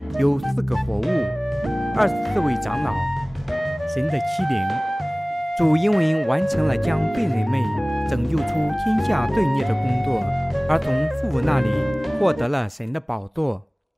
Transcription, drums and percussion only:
0, 0, Header, 1, 2, 480
1, 0, Start_track
1, 0, Tempo, 612245
1, 1283, Time_signature, 4, 2, 24, 8
1, 9764, End_track
2, 0, Start_track
2, 0, Title_t, "Cajon"
2, 80, Note_on_c, 9, 36, 80
2, 158, Note_off_c, 9, 36, 0
2, 325, Note_on_c, 9, 38, 49
2, 404, Note_off_c, 9, 38, 0
2, 562, Note_on_c, 9, 36, 89
2, 641, Note_off_c, 9, 36, 0
2, 809, Note_on_c, 9, 38, 114
2, 888, Note_off_c, 9, 38, 0
2, 1192, Note_on_c, 9, 36, 74
2, 1270, Note_off_c, 9, 36, 0
2, 1285, Note_on_c, 9, 38, 53
2, 1287, Note_on_c, 9, 36, 95
2, 1364, Note_off_c, 9, 38, 0
2, 1365, Note_off_c, 9, 36, 0
2, 1525, Note_on_c, 9, 36, 100
2, 1603, Note_off_c, 9, 36, 0
2, 1766, Note_on_c, 9, 38, 114
2, 1844, Note_off_c, 9, 38, 0
2, 2011, Note_on_c, 9, 38, 38
2, 2089, Note_off_c, 9, 38, 0
2, 2156, Note_on_c, 9, 36, 91
2, 2234, Note_off_c, 9, 36, 0
2, 2246, Note_on_c, 9, 38, 51
2, 2324, Note_off_c, 9, 38, 0
2, 2482, Note_on_c, 9, 36, 87
2, 2560, Note_off_c, 9, 36, 0
2, 2628, Note_on_c, 9, 36, 93
2, 2707, Note_off_c, 9, 36, 0
2, 2728, Note_on_c, 9, 38, 112
2, 2806, Note_off_c, 9, 38, 0
2, 2863, Note_on_c, 9, 36, 96
2, 2941, Note_off_c, 9, 36, 0
2, 2965, Note_on_c, 9, 38, 42
2, 3044, Note_off_c, 9, 38, 0
2, 3103, Note_on_c, 9, 38, 23
2, 3181, Note_off_c, 9, 38, 0
2, 3204, Note_on_c, 9, 36, 99
2, 3204, Note_on_c, 9, 38, 57
2, 3282, Note_off_c, 9, 38, 0
2, 3283, Note_off_c, 9, 36, 0
2, 3442, Note_on_c, 9, 36, 92
2, 3521, Note_off_c, 9, 36, 0
2, 3683, Note_on_c, 9, 38, 108
2, 3762, Note_off_c, 9, 38, 0
2, 3917, Note_on_c, 9, 36, 86
2, 3996, Note_off_c, 9, 36, 0
2, 4161, Note_on_c, 9, 38, 48
2, 4239, Note_off_c, 9, 38, 0
2, 4399, Note_on_c, 9, 36, 95
2, 4477, Note_off_c, 9, 36, 0
2, 4645, Note_on_c, 9, 38, 116
2, 4724, Note_off_c, 9, 38, 0
2, 5029, Note_on_c, 9, 36, 76
2, 5107, Note_off_c, 9, 36, 0
2, 5124, Note_on_c, 9, 36, 97
2, 5125, Note_on_c, 9, 38, 51
2, 5202, Note_off_c, 9, 36, 0
2, 5203, Note_off_c, 9, 38, 0
2, 5362, Note_on_c, 9, 36, 95
2, 5440, Note_off_c, 9, 36, 0
2, 5602, Note_on_c, 9, 38, 112
2, 5681, Note_off_c, 9, 38, 0
2, 5848, Note_on_c, 9, 38, 38
2, 5927, Note_off_c, 9, 38, 0
2, 5992, Note_on_c, 9, 36, 88
2, 6070, Note_off_c, 9, 36, 0
2, 6080, Note_on_c, 9, 38, 48
2, 6158, Note_off_c, 9, 38, 0
2, 6317, Note_on_c, 9, 36, 90
2, 6396, Note_off_c, 9, 36, 0
2, 6464, Note_on_c, 9, 36, 89
2, 6543, Note_off_c, 9, 36, 0
2, 6565, Note_on_c, 9, 38, 113
2, 6644, Note_off_c, 9, 38, 0
2, 7041, Note_on_c, 9, 36, 98
2, 7044, Note_on_c, 9, 38, 53
2, 7119, Note_off_c, 9, 36, 0
2, 7122, Note_off_c, 9, 38, 0
2, 7280, Note_on_c, 9, 36, 98
2, 7358, Note_off_c, 9, 36, 0
2, 7525, Note_on_c, 9, 38, 119
2, 7603, Note_off_c, 9, 38, 0
2, 7754, Note_on_c, 9, 36, 90
2, 7833, Note_off_c, 9, 36, 0
2, 8001, Note_on_c, 9, 38, 49
2, 8080, Note_off_c, 9, 38, 0
2, 8235, Note_on_c, 9, 36, 90
2, 8314, Note_off_c, 9, 36, 0
2, 8484, Note_on_c, 9, 38, 117
2, 8563, Note_off_c, 9, 38, 0
2, 8865, Note_on_c, 9, 36, 82
2, 8944, Note_off_c, 9, 36, 0
2, 8960, Note_on_c, 9, 36, 92
2, 8963, Note_on_c, 9, 38, 57
2, 9039, Note_off_c, 9, 36, 0
2, 9041, Note_off_c, 9, 38, 0
2, 9199, Note_on_c, 9, 36, 96
2, 9277, Note_off_c, 9, 36, 0
2, 9442, Note_on_c, 9, 38, 115
2, 9520, Note_off_c, 9, 38, 0
2, 9689, Note_on_c, 9, 38, 37
2, 9764, Note_off_c, 9, 38, 0
2, 9764, End_track
0, 0, End_of_file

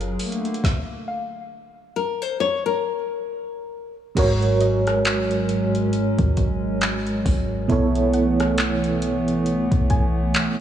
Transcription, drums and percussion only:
0, 0, Header, 1, 2, 480
1, 0, Start_track
1, 0, Tempo, 882353
1, 347, Time_signature, 4, 2, 24, 8
1, 5769, End_track
2, 0, Start_track
2, 0, Title_t, "Drums"
2, 3, Note_on_c, 9, 42, 44
2, 58, Note_off_c, 9, 42, 0
2, 105, Note_on_c, 9, 42, 55
2, 107, Note_on_c, 9, 46, 72
2, 160, Note_off_c, 9, 42, 0
2, 161, Note_off_c, 9, 46, 0
2, 175, Note_on_c, 9, 42, 58
2, 230, Note_off_c, 9, 42, 0
2, 245, Note_on_c, 9, 42, 52
2, 296, Note_off_c, 9, 42, 0
2, 296, Note_on_c, 9, 42, 52
2, 347, Note_on_c, 9, 36, 106
2, 350, Note_off_c, 9, 42, 0
2, 352, Note_on_c, 9, 38, 88
2, 401, Note_off_c, 9, 36, 0
2, 406, Note_off_c, 9, 38, 0
2, 2267, Note_on_c, 9, 36, 113
2, 2267, Note_on_c, 9, 42, 67
2, 2267, Note_on_c, 9, 49, 105
2, 2321, Note_off_c, 9, 36, 0
2, 2321, Note_off_c, 9, 49, 0
2, 2322, Note_off_c, 9, 42, 0
2, 2407, Note_on_c, 9, 42, 50
2, 2462, Note_off_c, 9, 42, 0
2, 2505, Note_on_c, 9, 42, 58
2, 2560, Note_off_c, 9, 42, 0
2, 2648, Note_on_c, 9, 42, 53
2, 2651, Note_on_c, 9, 37, 84
2, 2703, Note_off_c, 9, 42, 0
2, 2706, Note_off_c, 9, 37, 0
2, 2746, Note_on_c, 9, 42, 79
2, 2753, Note_on_c, 9, 39, 124
2, 2801, Note_off_c, 9, 42, 0
2, 2807, Note_off_c, 9, 39, 0
2, 2887, Note_on_c, 9, 42, 47
2, 2942, Note_off_c, 9, 42, 0
2, 2986, Note_on_c, 9, 42, 74
2, 3040, Note_off_c, 9, 42, 0
2, 3127, Note_on_c, 9, 42, 48
2, 3181, Note_off_c, 9, 42, 0
2, 3225, Note_on_c, 9, 42, 78
2, 3279, Note_off_c, 9, 42, 0
2, 3365, Note_on_c, 9, 36, 100
2, 3365, Note_on_c, 9, 42, 52
2, 3419, Note_off_c, 9, 36, 0
2, 3419, Note_off_c, 9, 42, 0
2, 3465, Note_on_c, 9, 42, 69
2, 3467, Note_on_c, 9, 36, 97
2, 3519, Note_off_c, 9, 42, 0
2, 3521, Note_off_c, 9, 36, 0
2, 3705, Note_on_c, 9, 42, 59
2, 3712, Note_on_c, 9, 39, 122
2, 3760, Note_off_c, 9, 42, 0
2, 3766, Note_off_c, 9, 39, 0
2, 3844, Note_on_c, 9, 42, 47
2, 3898, Note_off_c, 9, 42, 0
2, 3947, Note_on_c, 9, 36, 105
2, 3948, Note_on_c, 9, 46, 72
2, 4001, Note_off_c, 9, 36, 0
2, 4002, Note_off_c, 9, 46, 0
2, 4187, Note_on_c, 9, 36, 103
2, 4187, Note_on_c, 9, 42, 64
2, 4241, Note_off_c, 9, 36, 0
2, 4241, Note_off_c, 9, 42, 0
2, 4327, Note_on_c, 9, 42, 49
2, 4381, Note_off_c, 9, 42, 0
2, 4425, Note_on_c, 9, 42, 60
2, 4480, Note_off_c, 9, 42, 0
2, 4568, Note_on_c, 9, 42, 51
2, 4572, Note_on_c, 9, 37, 90
2, 4623, Note_off_c, 9, 42, 0
2, 4626, Note_off_c, 9, 37, 0
2, 4666, Note_on_c, 9, 42, 80
2, 4672, Note_on_c, 9, 39, 121
2, 4720, Note_off_c, 9, 42, 0
2, 4727, Note_off_c, 9, 39, 0
2, 4808, Note_on_c, 9, 42, 46
2, 4863, Note_off_c, 9, 42, 0
2, 4907, Note_on_c, 9, 42, 71
2, 4961, Note_off_c, 9, 42, 0
2, 5048, Note_on_c, 9, 42, 52
2, 5102, Note_off_c, 9, 42, 0
2, 5146, Note_on_c, 9, 42, 80
2, 5200, Note_off_c, 9, 42, 0
2, 5285, Note_on_c, 9, 36, 94
2, 5286, Note_on_c, 9, 42, 53
2, 5339, Note_off_c, 9, 36, 0
2, 5340, Note_off_c, 9, 42, 0
2, 5385, Note_on_c, 9, 42, 63
2, 5387, Note_on_c, 9, 36, 95
2, 5439, Note_off_c, 9, 42, 0
2, 5441, Note_off_c, 9, 36, 0
2, 5626, Note_on_c, 9, 42, 59
2, 5632, Note_on_c, 9, 39, 119
2, 5680, Note_off_c, 9, 42, 0
2, 5687, Note_off_c, 9, 39, 0
2, 5769, End_track
0, 0, End_of_file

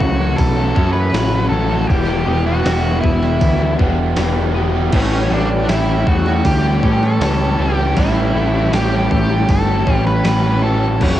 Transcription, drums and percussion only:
0, 0, Header, 1, 2, 480
1, 0, Start_track
1, 0, Tempo, 759494
1, 1199, Time_signature, 4, 2, 24, 8
1, 7075, End_track
2, 0, Start_track
2, 0, Title_t, "Drums"
2, 3, Note_on_c, 9, 36, 83
2, 67, Note_off_c, 9, 36, 0
2, 243, Note_on_c, 9, 36, 117
2, 243, Note_on_c, 9, 46, 69
2, 306, Note_off_c, 9, 36, 0
2, 306, Note_off_c, 9, 46, 0
2, 483, Note_on_c, 9, 36, 101
2, 546, Note_off_c, 9, 36, 0
2, 724, Note_on_c, 9, 46, 62
2, 726, Note_on_c, 9, 38, 125
2, 787, Note_off_c, 9, 46, 0
2, 789, Note_off_c, 9, 38, 0
2, 1202, Note_on_c, 9, 36, 110
2, 1204, Note_on_c, 9, 46, 64
2, 1265, Note_off_c, 9, 36, 0
2, 1267, Note_off_c, 9, 46, 0
2, 1679, Note_on_c, 9, 46, 68
2, 1681, Note_on_c, 9, 38, 121
2, 1742, Note_off_c, 9, 46, 0
2, 1745, Note_off_c, 9, 38, 0
2, 1919, Note_on_c, 9, 36, 91
2, 1982, Note_off_c, 9, 36, 0
2, 2039, Note_on_c, 9, 38, 34
2, 2103, Note_off_c, 9, 38, 0
2, 2155, Note_on_c, 9, 46, 67
2, 2157, Note_on_c, 9, 36, 125
2, 2218, Note_off_c, 9, 46, 0
2, 2220, Note_off_c, 9, 36, 0
2, 2397, Note_on_c, 9, 36, 94
2, 2460, Note_off_c, 9, 36, 0
2, 2631, Note_on_c, 9, 46, 68
2, 2633, Note_on_c, 9, 38, 114
2, 2694, Note_off_c, 9, 46, 0
2, 2697, Note_off_c, 9, 38, 0
2, 3112, Note_on_c, 9, 49, 105
2, 3116, Note_on_c, 9, 36, 116
2, 3175, Note_off_c, 9, 49, 0
2, 3179, Note_off_c, 9, 36, 0
2, 3595, Note_on_c, 9, 46, 65
2, 3598, Note_on_c, 9, 38, 115
2, 3659, Note_off_c, 9, 46, 0
2, 3661, Note_off_c, 9, 38, 0
2, 3835, Note_on_c, 9, 36, 90
2, 3898, Note_off_c, 9, 36, 0
2, 3955, Note_on_c, 9, 38, 32
2, 4019, Note_off_c, 9, 38, 0
2, 4075, Note_on_c, 9, 46, 68
2, 4076, Note_on_c, 9, 36, 113
2, 4138, Note_off_c, 9, 46, 0
2, 4139, Note_off_c, 9, 36, 0
2, 4317, Note_on_c, 9, 36, 91
2, 4380, Note_off_c, 9, 36, 0
2, 4441, Note_on_c, 9, 38, 35
2, 4504, Note_off_c, 9, 38, 0
2, 4558, Note_on_c, 9, 46, 66
2, 4560, Note_on_c, 9, 38, 120
2, 4621, Note_off_c, 9, 46, 0
2, 4623, Note_off_c, 9, 38, 0
2, 5034, Note_on_c, 9, 46, 62
2, 5036, Note_on_c, 9, 36, 119
2, 5098, Note_off_c, 9, 46, 0
2, 5099, Note_off_c, 9, 36, 0
2, 5519, Note_on_c, 9, 46, 65
2, 5521, Note_on_c, 9, 38, 121
2, 5582, Note_off_c, 9, 46, 0
2, 5584, Note_off_c, 9, 38, 0
2, 5758, Note_on_c, 9, 36, 90
2, 5821, Note_off_c, 9, 36, 0
2, 5996, Note_on_c, 9, 46, 66
2, 5998, Note_on_c, 9, 36, 126
2, 6059, Note_off_c, 9, 46, 0
2, 6061, Note_off_c, 9, 36, 0
2, 6239, Note_on_c, 9, 36, 100
2, 6302, Note_off_c, 9, 36, 0
2, 6363, Note_on_c, 9, 38, 34
2, 6426, Note_off_c, 9, 38, 0
2, 6476, Note_on_c, 9, 46, 66
2, 6479, Note_on_c, 9, 38, 114
2, 6540, Note_off_c, 9, 46, 0
2, 6542, Note_off_c, 9, 38, 0
2, 6958, Note_on_c, 9, 57, 111
2, 6960, Note_on_c, 9, 36, 126
2, 7021, Note_off_c, 9, 57, 0
2, 7023, Note_off_c, 9, 36, 0
2, 7075, End_track
0, 0, End_of_file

